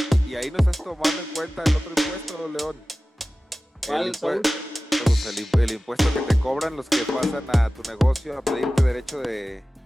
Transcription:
0.12 kick medium
0.12 closed hi-hat medium
0.42 closed hi-hat medium
0.59 kick medium
0.73 closed hi-hat medium
1.04 snare loud
1.04 closed hi-hat medium
1.35 closed hi-hat medium
1.66 kick loud
1.66 snare medium
1.66 closed hi-hat medium
1.97 cross-stick medium
1.97 snare loud
1.97 closed hi-hat medium
2.28 closed hi-hat soft
2.59 closed hi-hat medium
2.90 closed hi-hat medium
3.21 closed hi-hat medium
3.52 closed hi-hat soft
3.83 closed hi-hat medium
4.14 closed hi-hat medium
4.44 cross-stick medium
4.44 snare loud
4.44 closed hi-hat medium
4.76 closed hi-hat medium
4.92 snare medium
5.06 kick loud
5.06 closed hi-hat medium
5.06 crash medium
5.37 closed hi-hat medium
5.54 kick medium
5.68 closed hi-hat medium
5.99 kick loud
5.99 snare loud
5.99 closed hi-hat medium
5.99 high bongo medium
6.16 high bongo medium
6.30 kick loud
6.30 closed hi-hat medium
6.61 closed hi-hat medium
6.92 snare loud
6.92 closed hi-hat medium
7.09 high bongo medium
7.23 closed hi-hat medium
7.23 low bongo medium
7.54 kick loud
7.54 closed hi-hat medium
7.85 closed hi-hat medium
8.01 kick medium
8.16 closed hi-hat medium
8.47 closed hi-hat medium
8.47 high bongo medium
8.63 high bongo medium
8.78 kick loud
8.78 closed hi-hat medium
9.09 closed hi-hat medium

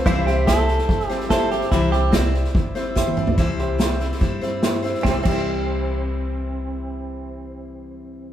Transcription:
0.06 0.78 C2 medium
0.06 0.27 C3 medium
0.06 0.27 E3 medium
0.06 0.27 G3 medium
0.06 0.27 C4 medium
0.06 0.26 E4 medium
0.06 0.27 E4 loud
0.06 3.35 C5 medium
0.06 0.26 C5 medium
0.06 0.27 F5 medium
0.06 kick loud
0.06 snare soft
0.27 0.47 G3 soft
0.27 0.48 C4 medium
0.27 0.48 E4 soft
0.27 0.47 G4 medium
0.27 0.48 C5 medium
0.27 3.36 E5 medium
0.27 snare soft
0.45 1.11 G3 medium
0.45 0.79 E4 medium
0.45 0.79 G4 medium
0.45 1.08 A4 medium
0.45 0.80 C5 medium
0.45 kick medium
0.45 snare loud
0.45 hi-hat pedal medium
0.49 1.11 C4 medium
0.49 1.10 E4 medium
0.49 1.09 C5 medium
0.68 snare soft
0.79 snare soft
0.89 1.61 G1 medium
0.89 kick loud
0.89 snare soft
1.00 snare soft
1.08 1.30 G3 soft
1.08 1.30 C4 medium
1.08 1.31 E4 medium
1.08 1.28 G4 medium
1.08 1.30 C5 medium
1.08 snare soft
1.20 snare soft
1.29 1.52 G3 medium
1.29 1.52 C4 medium
1.29 1.62 E4 medium
1.29 1.51 E4 medium
1.29 1.62 G4 medium
1.29 1.51 A4 medium
1.29 1.63 C5 medium
1.29 1.50 C5 medium
1.29 kick medium
1.29 snare medium
1.29 hi-hat pedal medium
1.51 1.72 G3 medium
1.51 1.72 C4 soft
1.51 1.73 E4 medium
1.51 1.71 G4 medium
1.51 1.72 C5 medium
1.51 snare soft
1.61 snare soft
1.71 2.44 C2 medium
1.71 1.93 C3 medium
1.71 1.93 E3 medium
1.71 1.93 G3 medium
1.71 1.93 C4 loud
1.71 1.92 E4 medium
1.71 1.92 E4 loud
1.71 1.92 C5 loud
1.71 kick loud
1.71 snare soft
1.92 2.11 G3 soft
1.92 2.12 C4 medium
1.92 2.13 E4 medium
1.92 2.13 G4 medium
1.92 2.13 C5 medium
1.92 snare soft
2.10 2.75 G3 medium
2.10 2.33 C4 medium
2.10 2.75 C4 medium
2.10 2.44 E4 medium
2.10 2.74 E4 medium
2.10 2.45 G4 medium
2.10 2.74 C5 medium
2.10 2.46 D5 medium
2.10 kick medium
2.10 snare loud
2.10 hi-hat pedal medium
2.34 snare soft
2.44 snare soft
2.55 3.27 G1 medium
2.55 kick loud
2.55 snare soft
2.75 2.94 G3 soft
2.75 2.95 C4 medium
2.75 2.96 E4 medium
2.75 2.96 C5 medium
2.75 snare soft
2.95 3.17 G3 medium
2.95 3.17 C4 medium
2.95 3.28 E4 medium
2.95 3.16 E4 medium
2.95 3.29 G4 medium
2.95 3.16 C5 medium
2.95 3.29 C5 medium
2.95 kick medium
2.95 snare medium
2.95 hi-hat pedal medium
3.07 high tom medium
3.17 3.37 G3 soft
3.17 3.38 C4 medium
3.17 3.38 E4 soft
3.17 3.38 C5 medium
3.17 mid tom medium
3.27 floor tom medium
3.38 4.10 C2 medium
3.38 3.80 C3 medium
3.38 3.80 E3 medium
3.38 3.77 G3 medium
3.38 3.78 C4 medium
3.38 3.79 E4 medium
3.38 3.79 C5 loud
3.38 kick loud
3.38 snare soft
3.58 3.75 E4 medium
3.58 3.75 G4 medium
3.58 3.76 C5 medium
3.58 snare soft
3.78 4.00 G3 medium
3.78 4.00 C4 medium
3.78 4.12 E4 medium
3.78 4.00 E4 medium
3.78 4.12 G4 medium
3.78 4.12 C5 medium
3.78 3.99 C5 medium
3.78 snare loud
3.78 hi-hat pedal medium
4.00 4.18 G3 medium
4.00 4.19 C4 medium
4.00 4.20 E4 medium
4.00 4.20 C5 medium
4.00 snare soft
4.12 snare soft
4.20 4.93 G2 medium
4.20 4.41 G3 medium
4.20 4.42 C4 medium
4.20 4.41 E4 medium
4.20 4.40 C5 medium
4.20 kick medium
4.20 snare soft
4.41 4.83 G3 soft
4.41 4.83 C4 soft
4.41 4.83 E4 soft
4.41 4.81 C5 medium
4.41 snare soft
4.61 4.95 E4 medium
4.61 4.95 G4 medium
4.61 4.95 C5 medium
4.61 snare loud
4.61 hi-hat pedal medium
4.83 5.05 G3 soft
4.83 5.05 C4 soft
4.83 5.05 E4 medium
4.83 5.04 C5 medium
4.83 snare soft
4.95 snare soft
5.01 5.16 C2 medium
5.01 5.22 C3 medium
5.01 5.25 E3 medium
5.01 5.16 C4 medium
5.01 5.14 E4 medium
5.01 kick loud
5.05 5.27 G3 medium
5.05 5.29 C4 loud
5.05 5.16 G4 medium
5.05 5.18 C5 medium
5.05 snare medium
5.10 5.31 E4 medium
5.10 5.33 C5 medium
5.21 8.33 C3 medium
5.21 8.27 C4 loud
5.21 8.24 E4 medium
5.25 8.29 C2 medium
5.25 8.33 E3 medium
5.25 8.33 G3 medium
5.25 8.28 G4 medium
5.25 kick loud
5.25 crash medium
5.29 8.33 C4 medium
5.29 8.33 E4 medium
5.29 8.32 C5 medium
5.29 8.33 C5 medium

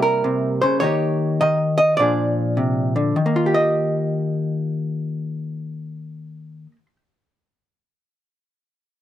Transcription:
0.00 0.23 C3 medium
0.00 0.80 G3 soft
0.00 0.82 A#3 soft
0.00 0.81 E4 medium
0.00 0.61 A#4 medium
0.24 0.63 C3 medium
0.62 0.82 C#3 medium
0.62 0.80 C5 medium
0.80 1.40 D#3 medium
0.80 1.96 A#3 soft
0.80 1.97 D#4 soft
0.80 1.97 G4 soft
0.80 1.39 C#5 loud
1.41 1.96 D#3 medium
1.41 1.76 D#5 medium
1.78 1.96 D#5 loud
1.97 3.13 A#2 medium
1.97 3.25 F3 soft
1.97 3.13 D4 soft
1.97 3.14 D5 medium
2.01 3.14 G#4 soft
2.57 2.95 C3 medium
2.96 3.15 D3 medium
3.16 6.66 D#3 medium
3.26 6.76 A#3 medium
3.36 6.86 F4 medium
3.46 6.96 G4 medium
3.54 6.71 D#5 medium

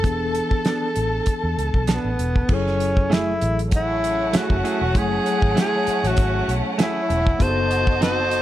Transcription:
0.00 2.45 E3 medium
0.00 1.88 A4 medium
0.00 2.46 A4 medium
0.00 2.46 A5 medium
0.00 kick loud
0.04 0.40 E1 loud
0.04 2.46 B3 medium
0.04 2.46 D4 medium
0.04 0.12 G#4 medium
0.04 closed hi-hat medium
0.13 2.50 A4 medium
0.35 closed hi-hat medium
0.51 kick medium
0.65 0.88 B3 medium
0.65 0.88 D4 medium
0.65 0.88 A4 medium
0.65 snare loud
0.65 closed hi-hat medium
0.96 1.20 A1 medium
0.96 closed hi-hat medium
1.26 kick medium
1.26 closed hi-hat medium
1.44 1.54 E2 medium
1.57 1.70 C#2 medium
1.57 closed hi-hat medium
1.74 1.98 B1 medium
1.74 kick medium
1.87 2.10 B3 medium
1.87 2.10 D4 medium
1.87 2.10 A4 medium
1.87 snare loud
1.87 closed hi-hat medium
1.92 2.55 B3 medium
2.04 2.15 A1 medium
2.19 2.42 E1 medium
2.19 closed hi-hat medium
2.36 kick medium
2.48 3.37 F#1 medium
2.48 4.90 F#3 medium
2.48 4.91 E4 medium
2.48 4.91 G#4 medium
2.48 4.92 A4 medium
2.48 kick loud
2.48 crash medium
2.54 3.15 C#4 medium
2.67 snare soft
2.80 closed hi-hat medium
2.97 kick medium
3.10 3.32 A3 medium
3.10 3.33 E4 medium
3.10 3.59 E4 medium
3.10 3.33 G#4 medium
3.10 snare loud
3.10 closed hi-hat medium
3.42 4.30 A1 medium
3.42 closed hi-hat medium
3.59 closed hi-hat medium
3.71 7.35 A3 medium
3.71 7.35 C#4 medium
3.71 7.36 F#5 medium
3.71 kick medium
3.71 closed hi-hat medium
3.76 4.39 E4 medium
4.04 closed hi-hat medium
4.33 4.55 A3 medium
4.33 4.55 E4 medium
4.33 4.56 G#4 medium
4.33 muted fingered electric bass stroke soft
4.33 snare loud
4.33 closed hi-hat loud
4.37 5.00 F#4 medium
4.50 4.61 F#1 medium
4.50 kick medium
4.64 4.82 A3 medium
4.64 4.82 E4 medium
4.64 4.82 G#4 medium
4.64 closed hi-hat medium
4.81 4.95 E1 medium
4.94 5.18 F#1 loud
4.94 7.35 F#3 medium
4.94 7.37 A3 medium
4.94 7.36 E4 medium
4.94 7.36 G#4 medium
4.94 5.58 G#4 medium
4.94 kick loud
4.94 closed hi-hat medium
5.26 closed hi-hat medium
5.42 5.53 G#1 medium
5.42 kick loud
5.55 5.77 A3 medium
5.55 5.78 E4 medium
5.55 5.78 G#4 medium
5.55 snare loud
5.55 closed hi-hat medium
5.61 6.09 G#4 medium
5.87 muted fingered electric bass stroke soft
5.87 closed hi-hat medium
6.04 6.14 A1 medium
6.04 6.54 F#4 loud
6.04 closed hi-hat medium
6.17 6.41 G#1 loud
6.17 kick loud
6.17 closed hi-hat loud
6.48 6.61 B1 medium
6.48 closed hi-hat medium
6.78 7.00 A3 medium
6.78 7.01 E4 medium
6.78 7.44 E4 medium
6.78 7.01 G#4 medium
6.78 snare loud
6.78 closed hi-hat loud
7.10 7.33 E1 medium
7.10 closed hi-hat medium
7.27 kick medium
7.39 8.41 F#1 loud
7.39 8.41 B3 medium
7.39 8.41 D#4 medium
7.39 8.41 F#4 medium
7.39 7.48 G#4 medium
7.39 8.02 C5 loud
7.39 8.41 D#5 medium
7.39 8.41 A5 medium
7.39 kick loud
7.39 closed hi-hat medium
7.49 8.41 A4 medium
7.71 closed hi-hat medium
7.87 kick loud
8.01 8.23 C4 medium
8.01 8.23 D#4 medium
8.01 8.23 A4 medium
8.01 8.41 C5 loud
8.01 snare loud
8.01 closed hi-hat medium
8.31 closed hi-hat medium

